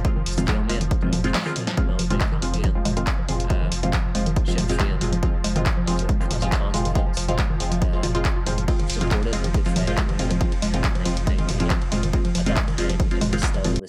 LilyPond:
<<
  \new Staff \with { instrumentName = "Synth stab" } { \time 4/4 \key f \minor \tempo 4 = 139 <aes c' f'>16 r8 <aes c' f'>16 r8 <aes c' f'>16 r8 <aes c' f'>16 r16 <aes c' f'>16 r16 <aes c' f'>16 r8 | <aes c' f'>16 r8 <aes c' f'>16 r8 <aes c' f'>16 r8 <aes c' f'>16 r16 <aes c' f'>8 r16 <aes c' f'>8 | <aes c' f'>16 r8 <aes c' f'>16 r8 <aes c' f'>16 r8 <aes c' f'>16 r16 <aes c' f'>8 r16 <aes c' f'>8 | <aes c' f'>16 r8 <aes c' f'>16 r8 <aes c' f'>16 r8 <aes c' f'>16 r16 <aes c' f'>8 r16 <aes c' f'>8 |
<aes c' f'>16 r8 <aes c' f'>16 r8 <aes c' f'>16 r8 <aes c' f'>16 r16 <aes c' f'>8 r16 <aes c' f'>8 | <aes c' f'>16 r8 <aes c' f'>16 r8 <aes c' f'>16 r8 <aes c' f'>16 r16 <aes c' f'>8 r16 <aes c' f'>8 | <aes c' f'>16 r8 <aes c' f'>16 r8 <aes c' f'>16 r8 <aes c' f'>16 r16 <aes c' f'>8 r16 <aes c' f'>8 | <aes c' f'>16 r8 <aes c' f'>16 r8 <aes c' f'>16 r8 <aes c' f'>16 r16 <aes c' f'>8 r16 <aes c' f'>8 | }
  \new Staff \with { instrumentName = "Synth arpeggio sound" } { \clef bass \time 4/4 \key f \minor aes16 ees16 r16 f16 f16 r16 aes16 ees16 r16 f16 f16 r16 aes16 ees16 r16 f16 | r16 f16 f16 r16 aes16 ees16 r16 f16 f16 r16 aes16 ees16 r16 f16 f16 r16 | aes16 ees16 r16 f16 f16 r16 aes16 ees16 r16 f16 f16 r16 aes16 ees16 r16 f16 | f16 r16 aes16 ees16 r16 f16 f16 r16 aes16 ees16 r16 f16 f16 r16 aes16 ees16 |
r16 f16 f16 r16 aes16 ees16 r16 f16 f16 r16 f'16 f'16 r16 f'16 f16 f16 | aes16 ees16 r16 f16 f16 r16 aes16 ees16 r16 f16 f16 r16 aes16 ees16 r16 f16 | f16 r16 aes16 ees16 r16 f16 f16 r16 aes16 ees16 r16 f16 f16 r16 aes16 ees16 | r16 f16 f16 r16 aes16 ees16 r16 f16 f16 r16 aes16 ees16 r16 f16 f16 r16 | }
  \new Staff \with { instrumentName = "Synth drone" } { \clef bass \time 4/4 \key f \minor f1 | f1~ | f1~ | f1~ |
f1~ | f1~ | f1~ | f1 | }
  \new Staff \with { instrumentName = "Sub bass" } { \clef bass \time 4/4 \key f \minor r16 f,,16 f,,16 f,,16 r16 f,,16 f,,16 f,,16 r16 f,,16 f,,16 f,,16 r4 | r16 f,,16 f,,16 f,,16 r16 f,,16 f,,16 f,,16 r16 f,,16 f,,16 f,,16 r16 f,,16 f,,16 f,,16 | r16 f,,16 f,,16 f,,16 r16 f,,16 f,,16 f,,16 r16 f,,16 f,,16 f,,16 r16 f,,16 f,,16 f,,16 | r16 f,,16 f,,16 f,,16 r16 f,,16 f,,16 f,,16 r16 f,,16 f,,16 f,,16 r16 f,,16 f,,16 f,,16 |
r16 f,,16 f,,16 f,,16 r16 f,,16 f,,16 f,,16 r16 f,,16 f,,16 f,,16 r16 f,,16 f,,16 f,,16 | r16 f,,16 f,,16 f,,16 r16 f,,16 f,,16 f,,16 r16 f,,16 f,,16 f,,16 r16 f,,16 f,,16 f,,16 | r16 f,,16 f,,16 f,,16 r16 f,,16 f,,16 f,,16 r16 f,,16 f,,16 f,,16 r16 f,,16 f,,16 f,,16 | r16 f,,16 f,,16 f,,16 r16 f,,16 f,,16 f,,16 r16 f,,16 f,,16 f,,16 r16 f,,16 f,,16 f,,16 | }
  \new DrumStaff \with { instrumentName = "Drums" } \drummode { \time 4/4 <hh bd>8 hho16 <hh toml>16 <hc hh bd>8 hho16 hh16 <hh bd>16 toml16 <hho toml>16 hh16 <hc hh sn>8 <hho toml>16 <hh sn>16 | <hh bd>8 hho16 <hh toml>16 <hc hh bd>8 hho16 hh16 <hh bd>8 <hho toml>16 hh16 <hc hh bd>8 <hho toml>16 hh16 | <hh bd>8 hho16 <hh toml>16 <hc hh bd>8 hho16 hh16 <hh bd>8 <hho toml>16 hh16 <hc hh bd>8 <hho toml>16 hh16 | <hh bd>8 hho16 <hh toml>16 <hc hh bd>8 hho16 hh16 <hh bd>8 <hho toml>16 hh16 <hc hh bd>8 <hho toml>16 hh16 |
<hh bd>8 hho16 <hh toml>16 <hc hh bd>8 hho16 hh16 <hh bd>8 <hho toml>16 hh16 <hc hh bd>8 <hho toml>16 hh16 | <hh bd cymr>16 cymr16 <hho cymr>16 <hh cymr toml>16 <hc hh bd cymr>16 cymr16 <hho cymr>16 <hh cymr>16 <hh bd cymr>16 cymr16 <hho cymr toml>16 <hh cymr>16 <hc hh bd cymr>16 cymr16 <hho cymr toml>16 <hh cymr>16 | <hh bd cymr>16 cymr16 <hho cymr>16 <hh cymr toml>16 <hc hh bd cymr>16 cymr16 <hho cymr>16 <hh cymr>16 <hh bd cymr>16 cymr16 <hho cymr toml>16 <hh cymr>16 <hc hh bd cymr>16 cymr16 <hho cymr toml>16 <hh cymr>16 | <hh bd cymr>16 cymr16 <hho cymr>16 <hh cymr toml>16 <hc hh bd cymr>16 cymr16 <hho cymr>16 <hh cymr>16 <hh bd cymr>16 cymr16 <hho cymr toml>16 <hh cymr>16 <hc hh bd cymr>16 cymr16 <hho cymr toml>16 <hh cymr>16 | }
>>